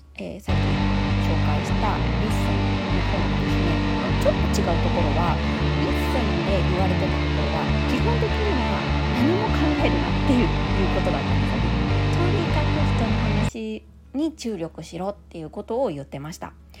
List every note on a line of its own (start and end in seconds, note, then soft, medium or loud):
0.49 0.72 G1 medium
0.49 2.88 G2 medium
0.49 1.07 D3 medium
0.49 1.09 G3 medium
0.49 1.10 A#3 medium
0.49 1.11 D4 medium
0.79 1.02 G1 medium
0.79 1.08 D3 soft
0.79 1.10 G3 medium
1.08 1.55 G1 medium
1.08 1.66 G2 medium
1.08 1.69 D3 medium
1.08 1.41 G3 medium
1.08 1.39 A#3 medium
1.08 1.38 D4 medium
1.38 2.28 G3 medium
1.38 2.29 A#3 medium
1.38 2.31 D4 medium
1.68 1.92 G1 medium
1.68 2.27 G2 medium
1.68 2.29 D3 medium
1.68 2.29 G3 medium
1.98 2.21 A#1 medium
2.28 2.74 G1 medium
2.28 2.86 G2 medium
2.28 2.88 D3 medium
2.28 2.60 G3 medium
2.28 2.59 A#3 medium
2.28 2.58 D4 medium
2.59 2.89 G3 soft
2.59 2.90 A#3 medium
2.59 2.91 D4 medium
2.89 3.12 G1 medium
2.89 3.78 G2 medium
2.89 3.47 D3 medium
2.89 3.48 G3 medium
2.89 3.49 A#3 medium
2.89 3.51 D4 medium
3.17 3.40 G1 medium
3.17 3.48 D3 soft
3.17 3.49 G3 medium
3.47 3.94 G1 medium
3.47 4.08 G2 medium
3.47 4.08 D3 medium
3.47 3.80 G3 medium
3.47 3.79 A#3 medium
3.47 3.78 D4 medium
3.79 4.68 G3 soft
3.79 4.68 A#3 medium
3.79 4.70 D4 medium
4.09 4.32 G1 medium
4.09 4.67 G2 medium
4.09 4.68 D3 medium
4.09 4.69 G3 medium
4.39 4.61 D2 medium
4.68 4.91 G1 medium
4.68 5.26 G2 medium
4.68 5.26 D3 medium
4.68 5.00 G3 medium
4.68 4.99 A#3 medium
4.68 4.98 D4 medium
4.98 5.21 G1 medium
4.98 5.28 G3 soft
4.98 5.27 A#3 medium
4.98 5.30 D4 medium
5.28 5.51 D2 medium
5.28 5.87 D3 medium
5.28 5.88 F3 medium
5.28 5.89 A3 medium
5.28 5.89 D4 medium
5.58 5.82 D2 medium
5.58 5.89 A3 soft
5.58 5.90 D4 medium
5.87 6.34 D2 medium
5.87 7.07 D3 medium
5.87 6.19 F3 medium
5.87 6.18 A3 medium
5.87 6.17 D4 medium
6.17 7.08 F3 medium
6.17 7.09 A3 medium
6.17 7.10 D4 medium
6.48 6.71 D2 medium
6.48 7.07 D3 medium
6.48 7.09 A3 medium
6.48 7.10 D4 medium
6.79 7.01 F2 medium
7.07 7.53 D2 medium
7.07 7.66 D3 medium
7.07 7.40 F3 medium
7.07 7.38 A3 medium
7.07 7.38 D4 medium
7.38 7.68 F3 medium
7.38 7.68 A3 medium
7.38 7.70 D4 medium
7.67 7.91 D2 medium
7.67 8.26 D3 medium
7.67 8.28 F3 medium
7.67 8.28 A3 medium
7.67 8.30 D4 medium
7.99 8.21 D2 medium
7.99 8.29 A3 soft
7.99 8.31 D4 medium
8.28 8.74 D2 medium
8.28 8.88 D3 medium
8.28 8.60 F3 medium
8.28 8.58 A3 medium
8.28 8.57 D4 medium
8.57 9.48 F3 medium
8.57 9.48 A3 medium
8.57 9.50 D4 medium
8.87 9.11 D2 medium
8.87 9.46 D3 medium
8.87 9.47 A3 medium
8.87 9.49 D4 medium
9.19 9.41 A2 medium
9.47 9.71 D2 medium
9.47 10.06 D3 medium
9.47 9.80 F3 medium
9.47 9.78 A3 medium
9.47 9.78 D4 medium
9.78 10.01 A1 medium
9.78 10.09 F3 medium
9.78 10.07 A3 medium
9.78 10.10 D4 medium
10.07 10.31 G1 medium
10.07 12.47 G2 medium
10.07 10.66 D3 medium
10.07 10.68 G3 medium
10.07 10.69 A#3 medium
10.07 10.70 D4 medium
10.38 10.61 G1 medium
10.38 10.66 D3 medium
10.38 10.68 G3 medium
10.66 11.14 G1 medium
10.66 11.25 G2 medium
10.66 11.28 D3 medium
10.66 11.00 G3 medium
10.66 10.98 A#3 medium
10.71 10.96 D4 medium
10.97 11.87 G3 medium
10.97 11.88 A#3 medium
10.97 11.90 D4 medium
11.26 11.52 G1 medium
11.26 11.86 G2 medium
11.26 11.88 D3 medium
11.26 11.89 G3 medium
11.58 11.81 A#1 medium
11.87 12.34 G1 medium
11.87 12.46 G2 medium
11.87 12.48 D3 medium
11.87 12.20 G3 medium
11.87 12.19 A#3 medium
11.87 12.18 D4 medium
12.18 12.48 G3 medium
12.18 12.49 A#3 medium
12.18 12.50 D4 medium
12.48 12.72 G1 medium
12.48 13.38 G2 medium
12.48 13.07 D3 medium
12.48 13.08 G3 medium
12.48 13.09 A#3 medium
12.48 13.10 D4 medium
12.77 13.01 G1 medium
12.77 13.08 D3 soft
12.77 13.08 G3 medium
13.08 13.49 G1 medium
13.08 13.49 G2 medium
13.08 13.49 D3 medium
13.08 13.40 G3 medium
13.08 13.38 A#3 medium
13.08 13.37 D4 medium
13.38 13.49 G3 soft
13.38 13.49 A#3 medium
13.38 13.49 D4 medium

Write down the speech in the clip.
えー、さっき紹介した「リッスン」の本はですねちょっと違うところはリッスンで言われてたところは基本的には何も考えるなっていういうことだったんですよね。とにかく人の話に注力しろっていうことを言ってました